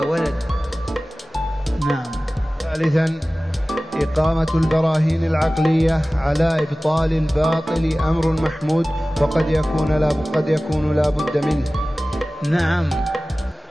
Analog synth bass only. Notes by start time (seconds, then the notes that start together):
0.26 A#1
0.49 C2
0.73 A#1
1.35 G1
1.67 C2
2.13 G1
2.37 F1
2.60 C2
3.22 F2
3.54 F1
4.01 C2
4.24 F1
4.48 C2
5.10 F2
5.42 F1
5.88 C2
6.12 C2
6.35 A#1
6.97 G1
7.29 C2
7.76 A#1
7.99 C2
8.23 A#1
8.84 G1
9.31 G1
9.63 G1
9.87 F1
10.10 C2
10.72 F2
11.04 F1
11.51 C2
11.74 F1
11.98 C2
12.60 F2
12.92 F1
13.38 C2